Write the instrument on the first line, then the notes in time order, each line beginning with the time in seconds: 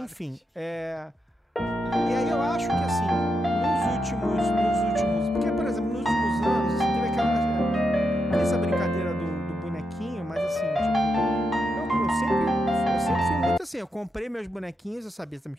grand piano
1.56 A#1 A#4
1.92 A#3 D4 F4 G5
2.31 F5
2.70 F2 G5
2.88 A5
3.08 A#3 D4 F4 G5
3.44 F5
3.64 A5
3.82 C2 G5
4.22 A3 D#4 F4
4.38 F5
4.57 F5
4.95 D2 D5
5.34 A#3 D4 F4
6.06 D#2 A#5
6.43 G3 C4 G4 A5
6.80 G5
7.18 D#2 F5
7.58 G3 C4 G4
7.74 D#5
7.94 D5
8.30 F2 A3 C4 F4 D5
8.72 C5
10.36 D5
10.56 D#5
10.76 D2 F5
10.95 G5
11.14 A#3 D4 F4 A5
11.52 A#5
11.90 D#2 C6
12.09 A#5
12.27 G3 C4 G4 A5
12.47 G5
12.67 F5
12.86 G5
13.06 F2 A5
13.15 A5 A#5
13.43 F3 C4 A4 F5